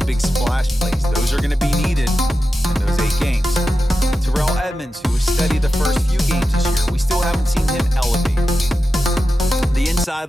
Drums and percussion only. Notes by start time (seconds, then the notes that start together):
0.01 kick, closed hi-hat, tambourine
0.12 tambourine
0.24 open hi-hat, mid tom
0.35 closed hi-hat, tambourine
0.47 kick, closed hi-hat, tambourine
0.58 tambourine
0.70 open hi-hat
0.81 closed hi-hat, tambourine
0.92 kick, closed hi-hat, mid tom
1.04 tambourine
1.15 open hi-hat
1.27 closed hi-hat, tambourine
1.38 kick, closed hi-hat, tambourine
1.50 tambourine
1.61 open hi-hat, mid tom
1.73 closed hi-hat, tambourine
1.84 kick, closed hi-hat, tambourine
1.96 tambourine
2.07 open hi-hat
2.19 closed hi-hat, tambourine
2.30 kick, closed hi-hat, mid tom, tambourine
2.42 tambourine
2.53 open hi-hat
2.64 closed hi-hat, tambourine
2.76 kick, closed hi-hat, tambourine
2.87 tambourine
2.99 open hi-hat, mid tom
3.10 closed hi-hat, tambourine
3.21 kick, closed hi-hat, tambourine
3.33 tambourine
3.44 open hi-hat
3.56 closed hi-hat, tambourine
3.67 kick, closed hi-hat, mid tom, tambourine
3.79 tambourine
3.90 kick, open hi-hat
4.02 closed hi-hat, tambourine
4.13 kick, closed hi-hat, tambourine
4.25 tambourine
4.36 open hi-hat, mid tom
4.48 closed hi-hat, tambourine
5.05 kick, closed hi-hat, crash, tambourine
5.16 tambourine
5.28 open hi-hat
5.39 closed hi-hat, tambourine
5.50 kick, closed hi-hat, mid tom, tambourine
5.62 tambourine
5.73 open hi-hat
5.85 closed hi-hat, tambourine
5.96 kick, closed hi-hat, tambourine
6.08 tambourine
6.19 open hi-hat, mid tom
6.31 closed hi-hat, tambourine
6.42 kick, closed hi-hat, tambourine
6.54 tambourine
6.65 open hi-hat
6.77 closed hi-hat, tambourine
6.88 kick, closed hi-hat, mid tom
7.00 tambourine
7.11 open hi-hat
7.22 closed hi-hat, tambourine
7.34 kick, closed hi-hat, tambourine
7.45 tambourine
7.57 kick, open hi-hat, mid tom
7.68 closed hi-hat, tambourine
7.79 kick, closed hi-hat, tambourine
7.91 tambourine
8.02 open hi-hat
8.14 closed hi-hat, tambourine
8.25 kick, closed hi-hat, mid tom, tambourine
8.37 tambourine
8.48 open hi-hat
8.60 closed hi-hat, tambourine
8.71 kick, closed hi-hat, tambourine
8.83 tambourine
8.94 open hi-hat, mid tom
9.06 closed hi-hat, tambourine
9.17 kick, closed hi-hat, tambourine
9.29 tambourine
9.40 open hi-hat
9.51 closed hi-hat, tambourine
9.63 kick, closed hi-hat, mid tom, tambourine
9.74 tambourine
9.86 open hi-hat
9.97 closed hi-hat, tambourine